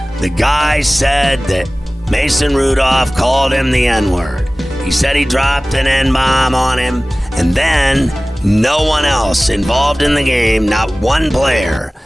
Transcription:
Already playing: G5
0.09 A1 D4 A4 B4 C5 B5
0.18 closed hi-hat
0.39 G5, kick, closed hi-hat
0.60 A1 D4 A4 B4 C5 E5 G5, closed hi-hat
0.71 kick, closed hi-hat
0.81 A1 D4 A4 B4 C5 G5, closed hi-hat
1.02 D5, kick, closed hi-hat
1.23 D5, snare, closed hi-hat
1.35 A1 D4 A4 B4 C5 A5
1.44 D5, closed hi-hat
1.55 closed hi-hat
1.65 kick, closed hi-hat
1.86 closed hi-hat
2.07 B1 D4 F#4 A4 B4 F#5, kick, closed hi-hat
2.28 B1 D4 F#4 A4 B4 A5, closed hi-hat
2.39 F#5, kick, closed hi-hat
2.49 B1 D4 F#4 A4 B4 F#5, closed hi-hat
2.70 F#5, kick, closed hi-hat
2.91 B1 D4 F#4 A4 B4 F#5, snare, closed hi-hat
3.02 F#5
3.12 closed hi-hat
3.23 closed hi-hat
3.33 F#5, closed hi-hat
3.44 B1 D4 F#4 A4 B4 B5
3.54 closed hi-hat
3.75 F#5, kick, closed hi-hat
3.96 B1 D4 F#4 A4 B4 D5 F#5, closed hi-hat
4.07 kick, closed hi-hat
4.17 B1 D4 F#4 A4 B4 F#5, closed hi-hat
4.38 B4, kick, closed hi-hat
4.59 B4, snare, closed hi-hat
4.70 B1 D4 F#4 A4 B4 A5
4.80 B4, closed hi-hat
4.91 B1 D4 F#4 A4 B4 F#5, closed hi-hat
5.01 kick, closed hi-hat
5.12 B1 D4 F#4 A4 B4 A5
5.22 closed hi-hat
5.43 B1 D4 G4 A4 B4 F#5 A5, kick, closed hi-hat
5.64 B1 D4 G4 A4 B4 G5, closed hi-hat
5.75 A5, kick, closed hi-hat
5.85 B1 D4 G4 A4 B4 F#5, closed hi-hat
6.06 A5, kick, closed hi-hat
6.27 B1 D4 G4 A4 B4 F#5, snare, closed hi-hat
6.38 A5
6.48 closed hi-hat
6.59 closed hi-hat
6.69 A5, closed hi-hat
6.80 B1 D4 G4 A4 B4 A5
6.90 closed hi-hat
7.11 A5, kick, closed hi-hat
7.32 B1 D4 G4 A4 B4 F#5, closed hi-hat
7.43 kick, closed hi-hat
7.53 B1 D4 G4 A4 B4 F#5, closed hi-hat
7.74 E5, kick, closed hi-hat
7.95 E5, snare, closed hi-hat
8.06 B1 D4 G4 A4 B4 G5
8.16 E5, closed hi-hat
8.27 closed hi-hat
8.37 kick, closed hi-hat
8.58 closed hi-hat
8.79 C2 E4 G4 B4 C5 E5 G5, kick, closed hi-hat
9.00 C2 E4 G4 B4 C5 A5, closed hi-hat
9.11 E5, kick, closed hi-hat
9.21 C2 E4 G4 B4 C5 G5, closed hi-hat
9.42 E5, kick, closed hi-hat
9.63 C2 E4 G4 B4 C5 G5, snare, closed hi-hat
9.74 E5
9.84 closed hi-hat
9.95 closed hi-hat
10.05 E5, closed hi-hat
10.16 C2 E4 G4 B4 C5 B5
10.26 closed hi-hat
10.46 E5, kick, closed hi-hat
10.68 C2 E4 G4 B4 C5 G5, closed hi-hat
10.79 kick, closed hi-hat
10.88 C2 E4 G4 B4 C5 G5, closed hi-hat
11.09 B4, kick, closed hi-hat
11.30 A4, snare, closed hi-hat
11.41 C2 E4 G4 B4 C5 A5
11.51 A4, closed hi-hat
11.62 C2 E4 G4 B4 C5 G5, closed hi-hat
11.72 snare, closed hi-hat

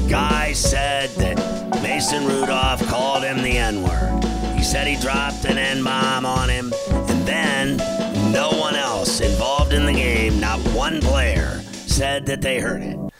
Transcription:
Already playing: B1 B4
0.11 G3 B3 D4, kick
0.16 F#4
0.30 F#1, snare, open hi-hat
0.48 closed hi-hat
0.64 F#1 C#5, kick, open hi-hat
1.00 open hi-hat
1.16 F#3 A3, kick
1.22 C#4 F#4
1.36 E5, snare, open hi-hat
1.56 closed hi-hat
1.72 F#5, snare, open hi-hat
1.91 G5
2.07 A5, open hi-hat
2.28 snare
2.42 F#3 A3 C#4 F#5, open hi-hat
2.47 F#4
2.63 kick
2.79 snare, open hi-hat
2.99 snare
3.15 F#5, open hi-hat
3.36 snare
3.51 F#1, open hi-hat
3.86 A1, kick, open hi-hat
4.01 F#3 A3
4.07 C#4 E4
4.22 snare, open hi-hat
4.43 snare
4.58 kick, open hi-hat
4.94 open hi-hat
5.14 snare
5.30 open hi-hat
5.49 snare
5.65 open hi-hat
5.85 snare
6.01 snare, open hi-hat
6.36 A1, kick, open hi-hat
6.71 C#5, open hi-hat
6.87 G3 B3
6.91 C#4, kick
6.96 E4
7.08 snare, open hi-hat
7.26 closed hi-hat
7.43 snare, open hi-hat
7.79 E5, open hi-hat
7.99 snare
8.14 G3 B3 C#4, open hi-hat
8.18 E4
8.34 C#5, snare
8.50 snare, open hi-hat
8.71 snare
8.87 B4, open hi-hat
9.07 snare
9.22 A1 C#5, open hi-hat
9.58 C#2, kick, open hi-hat
9.74 G3 B3
9.79 C#4 E4
9.94 snare, open hi-hat
10.14 snare
10.29 kick, open hi-hat
10.65 E1, snare, open hi-hat
10.83 closed hi-hat
11.01 C#2, snare, open hi-hat
11.36 kick, open hi-hat
11.73 open hi-hat
11.91 kick, open hi-hat
12.08 D3 G3 D4 E4 C#6, open hi-hat
12.44 open hi-hat
12.59 E2 G3
12.63 B3 D4 F#4
12.80 open hi-hat
12.98 closed hi-hat

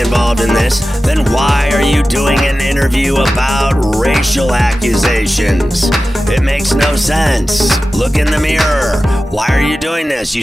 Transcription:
0.05 G1 G3, snare, closed hi-hat, ride
0.15 G3 A#3 D4 G4, kick, cross-stick, snare, closed hi-hat, ride
0.27 G1 A#3, snare, closed hi-hat
0.37 G1 G#3, open hi-hat, ride
0.49 G1 G#3 A#3 D4 G4, closed hi-hat
0.60 G3, kick, snare, closed hi-hat, ride
0.71 G1 G3, cross-stick, closed hi-hat
0.82 G1 G3, open hi-hat, ride
0.94 G1 A#3, open hi-hat
1.04 G#3, kick, closed hi-hat, ride
1.16 G1 G#3, closed hi-hat, ride
1.26 G1 G3 A#3 D4 G4, kick, cross-stick, open hi-hat, ride
1.38 G1 G3, closed hi-hat, ride
1.48 G3, kick, snare, closed hi-hat, ride
1.60 G1 A#3, snare, closed hi-hat
1.71 G1 G#3, open hi-hat, ride
1.82 G1 G#3, cross-stick, open hi-hat
1.93 G3 A#3 D4 G4, kick, closed hi-hat
2.05 G1 A#3, closed hi-hat
2.15 G1 G#3, open hi-hat
2.27 G1 G#3 A#3 D4 G4, cross-stick, closed hi-hat
2.37 F3, kick, clap, closed hi-hat
2.49 G1 G3, closed hi-hat
2.60 G1 G3, open hi-hat
2.71 G1 A#3, closed hi-hat
2.82 G#3, kick, cross-stick, closed hi-hat
2.94 G1 G#3, closed hi-hat
3.04 G1 F3, open hi-hat
3.16 G1 G3 A#3 D4 G4, closed hi-hat
3.26 G3, kick, clap, closed hi-hat
3.38 G1 A#3, cross-stick, closed hi-hat
3.48 G1 G#3, open hi-hat
3.60 G1 G#3, closed hi-hat
3.71 F3 A#3 D4 G4, kick, closed hi-hat
3.82 G1 G3, closed hi-hat
3.93 G1 G3, cross-stick, open hi-hat
4.05 G1 A#3 D4 G4, closed hi-hat
4.15 G#3, kick, clap, closed hi-hat
4.27 G1 G#3, closed hi-hat
4.37 G1 F3, open hi-hat
4.49 G1 G3, cross-stick, open hi-hat
4.60 G3, kick, closed hi-hat
4.71 G1 A#3, clap, closed hi-hat
4.82 G1 G#3, open hi-hat
4.93 G1 G#3 A#3 D4 G4, closed hi-hat
5.04 F3, kick, cross-stick, clap, closed hi-hat
5.16 G1 G3, closed hi-hat
5.26 G1 G3, open hi-hat
5.38 G1 A#3, open hi-hat
5.48 G#3 A#3 D4 G4, kick, closed hi-hat
5.60 G1 G#3, cross-stick, closed hi-hat
5.71 G1 F3, open hi-hat
5.82 G1 G3 A#3 D4 G4, closed hi-hat
5.93 G3, kick, clap, closed hi-hat
6.05 G1 A#3, closed hi-hat
6.15 G1 G#3, cross-stick, open hi-hat
6.27 G1 G#3, closed hi-hat
6.37 F3, kick, closed hi-hat
6.49 G1 G3, closed hi-hat
6.59 G1 G3, open hi-hat
6.71 G1 A#3 D4 G4, cross-stick, closed hi-hat
6.82 G#3, kick, clap, closed hi-hat
6.93 G1 G#3, closed hi-hat
7.04 G1 F3, open hi-hat
7.16 G1 G3, closed hi-hat
7.26 G3 A#3 D4 G4, kick, cross-stick, closed hi-hat
7.38 G1 A#3, closed hi-hat
7.48 G1 G#3, open hi-hat
7.60 G1 G#3 A#3 D4 G4, closed hi-hat
7.71 F3, kick, clap, closed hi-hat
7.82 G1 G3, cross-stick, closed hi-hat
7.93 G1 G3, open hi-hat
8.05 G1 A#3, open hi-hat
8.15 G#3, kick, closed hi-hat
8.27 G1 G#3, clap, closed hi-hat
8.37 G1 F3, kick, cross-stick, open hi-hat
8.49 G1 G3 A#3 D4 G4, closed hi-hat
8.60 G3, kick, clap, closed hi-hat
8.71 G1 A#3, closed hi-hat
8.82 G1 G#3, open hi-hat
8.93 G1 G#3, cross-stick, open hi-hat
9.04 G1 G3 A#3 D4 G4, kick
9.48 G1 G3 A#3 D4 G4, kick

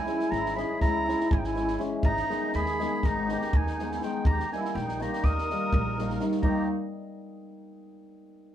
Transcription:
Already playing: E4 G#5
0.05 E3 G#3 C#4 E4, snare
0.19 snare
0.31 G#1 E4 A#5, snare
0.46 snare
0.55 E3 G#3 C#4 E4 G#4 B5, snare
0.81 C#2 E4 A#5, kick, snare
1.06 E3 G#3 C#4 E4, snare
1.20 snare
1.31 G#1 E4 G#5, kick
1.38 D#4 G5
1.44 E4 G#5, snare
1.55 E3 G#3 C#4 E4, snare
1.68 snare
1.78 E3 G#3 C#4 E4, snare
2.03 G#1 D#4 A#5, kick
2.17 snare
2.28 D#3 G#3 B3 D#4, snare
2.53 D#2 B5, snare
2.57 G#4
2.66 snare
2.79 D#3 G#3 B3 D#4, snare
3.03 G#1 A#5, kick, snare
3.07 D#4
3.29 D#3 G#3 B3 D#4 A#5, snare
3.33 G4
3.41 snare
3.53 D#2 G#5, kick
3.58 D#4
3.67 snare
3.79 D#3 G#3 B3 D#4, snare
3.92 G#5, snare
3.96 E4
4.02 D#3 G#3 B3 D#4 G5, snare
4.07 D#4
4.25 D#2 A#5, kick
4.29 G4
4.40 snare
4.52 D#3 G3 A#3 D#4 E4 G#5, snare
4.65 snare
4.75 A#1 G5, snare
4.80 D#4
4.89 snare
5.00 D#3 G3 A#3 D#4 A#5, snare
5.06 G4
5.13 snare
5.24 D#2 A#4 D#6, kick, snare
5.38 snare
5.50 D#3 G3 A#3 D#4, snare
5.73 A#1, kick
5.98 D#3 G3 A#3 D#4, snare
6.10 snare
6.20 D#3 G3 A#3 D#4, snare
6.32 snare
6.42 D#2 D#3 G3 A#3 D#4 G4 A#5, kick

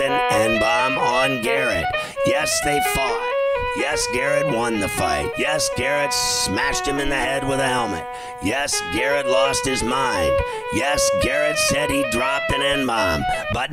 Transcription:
0.09 B3
0.33 C#5
0.46 D#5
0.55 E5
0.79 D#5
1.01 B4
1.13 E5
1.23 D#5
1.46 A#3
1.59 D#5
1.70 E5
1.83 F#5
1.93 D#5
2.16 C#5
2.40 D#5
2.51 E5
2.63 F#5
2.85 G#4
3.08 A#4
3.21 B4
3.32 C#5
3.55 B4
3.79 G#4
3.91 A#4
4.04 B4
4.27 C#5
4.49 B4
4.62 A#4
4.74 G#4
4.98 F#4
5.23 A#4
5.35 D#5
5.47 C#5
5.72 B3 B4
6.72 F#4
6.98 D#4
7.24 B3
8.73 G#4
8.98 A4
9.11 B4
9.22 C#5
9.45 B4
9.68 G#4
9.80 A4
9.92 B4
10.16 C#5
10.39 B4
10.52 A4
10.63 B4
10.86 C#5
11.22 D#5
11.34 E5
11.56 D#5
11.68 C#5
11.80 B4
11.92 C#5
12.04 D#5
12.27 E5
12.50 B4
12.62 C#5
12.73 D#5
12.97 E5
13.21 F#5
13.34 E5
13.45 D#5

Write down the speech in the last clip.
an N bomb on Garrett. Yes, they fought. Yes, Garrett won the fight. Yes, Garrett smashed him in the head with a helmet. Yes, Garrett lost his mind. Yes, Garrett said he dropped an N bomb, but